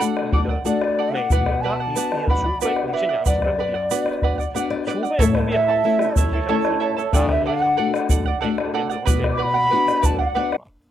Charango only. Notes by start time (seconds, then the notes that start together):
0.00 A4 D5 F#5
0.33 A4 D5 F#5
0.49 D5 F#5
0.65 A4 D5 F#5
0.99 A4 D5 F#5
1.15 D5 F#5
1.32 B4 D5 F#5
1.64 B4 D5 F#5
1.80 D5 F#5
1.96 B4 D5 F#5
2.29 B4 D5 F#5
2.44 D5 F#5
2.61 B4 D5 F#5
2.93 B4 D5 F#5
3.09 D5 F#5
3.26 B4 D5 F#5
3.59 B4 D5 F#5
3.74 D5 F#5
3.91 B4 D5 F#5
4.23 B4 D5 F#5
4.38 D5 F#5
4.54 B4 D5 F#5
4.87 B4 D5 F#5
5.03 D5 F#5
5.19 E4 A4 C#5 E5 A5
5.52 E4 A4 E5 A5
5.68 E4 A4 A5
5.85 E4 A4 E5 A5
6.17 E4 A4 E5 A5
6.33 E4 A4 A5
6.49 E4 A4 C#5 E5 A5
6.80 E4 A4 E5 A5
6.97 E4 A4 A5
7.13 A4 D5 F#5
7.46 A4 D5 F#5
7.62 D5 F#5
7.77 A4 D5 F#5
8.10 A4 D5 F#5
8.26 D5 F#5
8.41 A4 D5 F#5
8.74 A4 D5 F#5
8.90 D5 F#5
9.05 B4 D5 F#5
9.37 B4 D5 F#5
9.54 D5 F#5
9.70 B4 D5 F#5
10.02 B4 D5 F#5
10.19 D5 F#5
10.35 B4 D5 F#5